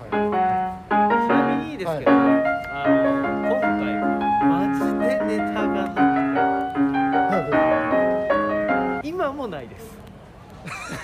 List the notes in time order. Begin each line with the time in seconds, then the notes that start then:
0.12 G#3 G#4 G#5
0.32 F#3 F#4 F#5
0.91 G#3 G#4 G#5
1.10 A#3 A#4 A#5
1.29 C#3 A#3 C#4 F#4
2.06 C#3 A#3 C#4 F#4 C#5
2.26 D#5
2.45 F5
2.84 C#3 D#5
3.04 C#5
3.23 G#3 C#4 F4 F5
3.43 D#5
3.62 G#2 F5
4.02 G#3 C#4 F4
4.21 G#5
4.41 C#3
4.80 G#3 C#4 F4
5.00 D#5
5.20 G#2
5.38 F5
5.58 G#3 C#4 F4
5.97 C#3 F#5
6.16 E5
6.35 G3 C#4 A#4 F#5
6.75 C#3
6.94 G5
7.12 G3 C#4 A#4 F#5
7.32 E5
7.52 D#2 D#5
7.71 C#5
7.91 F#3 C4 G#4 D#5
8.30 G#2 C#5
8.49 D#5
8.68 F#3 C4 G#4 F5